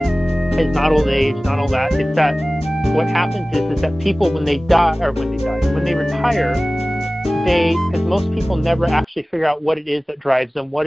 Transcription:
0.00 0.93 F1 medium
0.00 0.47 C4 medium
0.00 0.47 D#4 medium
0.00 0.48 G#4 medium
0.00 shaker medium
0.04 0.95 F3 medium
0.04 kick medium
0.04 snare soft
0.08 0.78 D#5 medium
0.27 snare soft
0.27 shaker soft
0.51 0.96 C4 soft
0.51 0.96 D#4 medium
0.51 0.96 G#4 medium
0.51 cross-stick medium
0.51 snare soft
0.74 1.03 D5 medium
0.74 kick soft
0.74 snare soft
0.74 shaker medium
0.97 1.19 A#1 medium
0.97 1.88 A#2 medium
0.97 1.41 G#3 medium
0.97 1.41 C4 medium
0.97 1.41 D4 medium
0.97 1.23 C5 medium
0.97 kick medium
0.97 snare soft
0.97 shaker medium
1.21 1.42 G#2 medium
1.21 1.48 F4 soft
1.21 snare soft
1.21 shaker soft
1.44 1.65 G2 medium
1.44 1.74 G#3 medium
1.44 1.74 C4 medium
1.44 1.74 D4 medium
1.44 1.69 G#4 medium
1.44 cross-stick medium
1.44 snare soft
1.44 shaker medium
1.67 1.88 F2 medium
1.67 1.96 C5 medium
1.67 kick soft
1.67 snare soft
1.67 shaker medium
1.91 2.80 D#2 medium
1.91 2.82 D#3 medium
1.91 2.80 A3 medium
1.91 2.80 D4 medium
1.91 2.81 G4 medium
1.91 kick medium
1.91 cross-stick medium
1.91 snare soft
1.91 shaker medium
1.95 2.16 D5 medium
2.14 2.43 D#5 medium
2.14 snare soft
2.14 shaker soft
2.37 snare soft
2.42 2.63 F5 medium
2.60 3.74 G5 medium
2.60 kick soft
2.60 snare soft
2.60 shaker medium
2.84 3.73 A#1 medium
2.84 3.75 A#2 medium
2.84 3.30 A3 medium
2.84 3.31 D4 medium
2.84 3.31 G4 medium
2.84 kick medium
2.84 cross-stick medium
2.84 snare soft
2.84 shaker medium
3.07 snare soft
3.07 shaker soft
3.30 snare soft
3.53 4.19 D4 medium
3.53 4.20 G4 medium
3.53 4.20 B4 medium
3.53 kick soft
3.53 cross-stick medium
3.53 snare soft
3.53 shaker medium
3.77 4.65 E2 medium
3.77 4.67 E3 medium
3.77 kick medium
3.77 snare soft
3.77 shaker medium
4.00 snare soft
4.00 shaker soft
4.23 4.55 D4 medium
4.23 4.55 G4 medium
4.23 4.55 B4 medium
4.23 cross-stick medium
4.23 snare soft
4.23 shaker medium
4.46 kick soft
4.46 snare soft
4.46 shaker medium
4.69 5.58 A1 medium
4.69 5.60 A3 medium
4.69 5.12 C#4 medium
4.69 5.12 G4 medium
4.69 5.12 A#4 medium
4.69 kick medium
4.69 snare soft
4.69 shaker medium
4.92 snare soft
4.92 shaker soft
5.16 5.59 C#4 medium
5.16 5.59 G4 medium
5.16 5.59 A#4 medium
5.16 cross-stick medium
5.16 snare soft
5.38 5.66 C5 medium
5.38 kick soft
5.38 snare soft
5.38 shaker medium
5.62 6.51 D2 loud
5.62 6.53 D3 medium
5.62 6.51 G#3 medium
5.62 6.51 C#4 medium
5.62 6.52 F#4 medium
5.62 5.88 C#5 medium
5.62 kick medium
5.62 cross-stick medium
5.62 snare soft
5.62 shaker medium
5.85 6.13 D5 loud
5.85 snare soft
5.85 shaker soft
6.08 6.33 E5 medium
6.08 snare soft
6.08 shaker medium
6.31 6.61 F5 medium
6.31 kick soft
6.31 snare soft
6.31 shaker medium
6.54 7.44 A1 medium
6.54 7.46 A2 medium
6.54 7.02 G#3 medium
6.54 7.02 C#4 medium
6.54 7.02 F#4 medium
6.54 kick medium
6.54 cross-stick medium
6.54 snare soft
6.54 shaker medium
6.59 7.27 F#5 medium
6.78 snare soft
6.78 shaker soft
7.01 snare soft
7.01 shaker medium
7.24 7.91 A3 medium
7.24 7.91 D#4 medium
7.24 7.91 G4 medium
7.24 7.54 G#5 loud
7.24 kick soft
7.24 cross-stick medium
7.24 snare soft
7.24 shaker medium
7.47 8.37 F2 loud
7.47 8.38 F3 medium
7.47 kick medium
7.47 snare soft
7.47 shaker medium
7.53 7.73 A5 medium
7.71 7.87 C6 loud
7.71 snare soft
7.71 shaker soft
7.94 8.83 A3 medium
7.94 8.83 D#4 medium
7.94 8.83 G4 medium
7.94 cross-stick medium
7.94 snare soft
8.17 kick soft
8.17 snare soft
8.17 shaker medium
8.40 9.04 C2 medium
8.40 9.04 C3 medium
8.40 kick medium
8.40 snare soft
8.40 shaker medium
8.63 snare soft
8.63 shaker soft
8.87 9.04 A3 medium
8.87 9.04 D#4 medium
8.87 9.04 G4 medium
8.87 cross-stick medium
8.87 snare soft

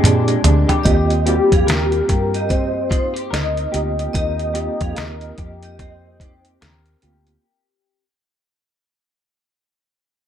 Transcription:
0.00 0.96 A#2 medium
0.00 0.36 A#2 medium
0.00 0.27 G#3 medium
0.00 0.72 C4 medium
0.00 0.72 D4 medium
0.00 0.68 G4 medium
0.00 0.72 G4 loud
0.00 0.71 G#4 medium
0.00 0.39 D5 loud
0.00 mid tom loud
0.05 0.44 D4 medium
0.05 closed hi-hat medium
0.28 0.95 G#3 medium
0.28 closed hi-hat soft
0.44 0.64 D2 medium
0.44 0.95 D4 medium
0.44 closed hi-hat medium
0.44 floor tom loud
0.68 1.26 G4 medium
0.68 closed hi-hat soft
0.68 floor tom medium
0.84 1.38 D#2 loud
0.84 1.21 A#3 medium
0.84 1.22 C4 medium
0.84 1.22 F4 medium
0.84 1.24 G4 medium
0.84 1.23 G4 medium
0.84 1.23 D#5 medium
0.84 kick loud
0.84 closed hi-hat medium
1.10 closed hi-hat soft
1.26 2.71 A#3 medium
1.26 2.72 C4 medium
1.26 2.72 F4 medium
1.26 1.35 F#4 medium
1.26 2.07 G4 medium
1.26 2.10 G4 loud
1.26 closed hi-hat medium
1.35 2.76 G4 medium
1.52 1.65 F2 medium
1.52 1.67 G#4 medium
1.52 1.67 F5 medium
1.52 kick medium
1.52 closed hi-hat medium
1.67 2.00 D#2 medium
1.67 3.30 A#4 medium
1.67 1.91 A#4 medium
1.67 1.91 G5 medium
1.67 snare loud
1.67 closed hi-hat medium
1.92 closed hi-hat soft
2.08 3.28 G2 medium
2.08 2.90 G4 medium
2.08 2.51 A#4 medium
2.08 kick medium
2.08 closed hi-hat medium
2.34 2.49 G4 medium
2.34 2.48 D#5 medium
2.34 closed hi-hat soft
2.49 5.79 C4 medium
2.49 2.89 G4 medium
2.49 3.34 C5 loud
2.49 2.88 D#5 medium
2.49 kick medium
2.49 closed hi-hat medium
2.90 3.14 D#4 medium
2.90 3.14 F4 medium
2.90 3.13 C5 medium
2.90 kick medium
2.90 closed hi-hat medium
3.14 3.71 G4 soft
3.14 closed hi-hat soft
3.31 3.65 D2 medium
3.31 4.96 A#4 medium
3.31 3.73 D#5 loud
3.31 snare loud
3.31 closed hi-hat medium
3.57 closed hi-hat soft
3.72 4.07 D2 medium
3.72 4.09 A#3 medium
3.72 4.09 C4 medium
3.72 4.10 F4 medium
3.72 4.53 G4 medium
3.72 4.10 G4 medium
3.72 6.58 D#5 loud
3.72 closed hi-hat medium
3.99 closed hi-hat soft
4.13 4.67 D#2 loud
4.13 4.50 A#3 medium
4.13 4.50 C4 medium
4.13 4.51 F4 medium
4.13 4.53 G4 medium
4.13 4.51 A#4 medium
4.13 4.53 D#5 medium
4.13 kick medium
4.13 closed hi-hat medium
4.39 closed hi-hat soft
4.54 6.00 A#3 medium
4.54 6.00 C4 medium
4.54 6.01 F4 medium
4.54 5.38 G4 medium
4.54 6.01 G4 medium
4.54 closed hi-hat medium
4.81 4.94 F2 medium
4.81 4.97 G#4 medium
4.81 4.96 F5 medium
4.81 kick medium
4.81 closed hi-hat medium
4.96 5.30 D#2 medium
4.96 6.61 A#4 medium
4.96 5.21 A#4 medium
4.96 5.20 G5 medium
4.96 snare loud
4.96 closed hi-hat medium
5.21 closed hi-hat soft
5.38 6.57 F2 medium
5.38 6.21 G4 medium
5.38 kick medium
5.38 closed hi-hat medium
5.63 5.78 G4 medium
5.63 5.78 D#5 medium
5.63 closed hi-hat soft
5.79 8.04 C4 medium
5.79 6.18 G4 medium
5.79 6.18 D#5 medium
5.79 kick medium
5.79 closed hi-hat medium
6.20 6.44 D#4 medium
6.20 7.02 G4 soft
6.20 6.43 C5 medium
6.20 kick medium
6.20 closed hi-hat medium
6.45 closed hi-hat soft
6.61 6.95 D#2 medium
6.61 8.03 A#4 medium
6.61 snare loud
6.61 closed hi-hat medium
6.86 closed hi-hat soft
7.02 7.36 D2 medium
7.02 7.39 A#3 medium
7.02 7.39 C4 medium
7.02 7.39 F4 medium
7.02 8.03 G4 soft
7.02 7.40 G4 medium
7.02 closed hi-hat medium
7.27 closed hi-hat soft

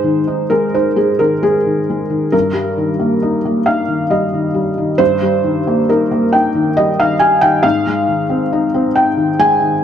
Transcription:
0.00 2.29 G#2 medium
0.00 0.41 D#3 soft
0.00 0.18 G#3 soft
0.00 0.50 C5 medium
0.27 0.65 D#4 soft
0.50 0.87 G#3 soft
0.50 0.73 A#4 medium
0.74 1.11 D#4 soft
0.74 0.97 C5 medium
0.96 1.33 G#3 soft
0.96 1.19 G#4 medium
1.19 1.56 D#3 soft
1.19 1.42 A#4 medium
1.43 1.79 G#3 soft
1.43 2.33 G#4 medium
1.66 2.02 D#3 soft
1.90 2.25 G#3 soft
2.10 2.33 D#3 soft
2.32 4.96 G2 medium
2.32 3.67 A#4 medium
2.53 2.90 G3 soft
2.78 3.14 D#3 soft
2.99 3.36 A#3 soft
3.22 3.58 D#4 soft
3.45 3.81 A#3 soft
3.66 4.02 D#4 soft
3.66 4.11 F5 medium
3.88 4.24 D#3 soft
4.10 4.46 G3 soft
4.10 4.99 D#5 medium
4.34 4.69 D#3 soft
4.54 4.90 G3 soft
4.78 5.13 D#3 soft
4.98 7.59 G2 medium
4.98 5.88 C5 medium
5.22 5.57 G3 soft
5.44 5.79 D#3 soft
5.67 6.02 A#3 soft
5.89 6.25 D#4 soft
5.89 6.33 A#4 medium
6.11 6.47 A#3 soft
6.33 6.68 D#4 soft
6.33 6.77 G5 medium
6.55 6.90 D#3 soft
6.77 7.12 G3 soft
6.77 6.99 D#5 medium
6.99 7.34 D#3 soft
6.99 7.21 F5 medium
7.19 7.55 G3 soft
7.19 7.42 G#5 medium
7.41 7.64 D#3 soft
7.41 7.63 G5 medium
7.63 9.83 G#2 medium
7.63 8.94 F5 medium
7.87 8.21 G#3 soft
8.08 8.43 D#3 soft
8.29 8.64 C4 soft
8.53 8.87 D#4 medium
8.74 9.08 C4 medium
8.96 9.30 D#4 soft
8.96 9.38 G5 medium
9.17 9.52 D#3 soft
9.39 9.74 G#3 soft
9.39 9.83 G#5 medium
9.60 9.83 D#3 medium

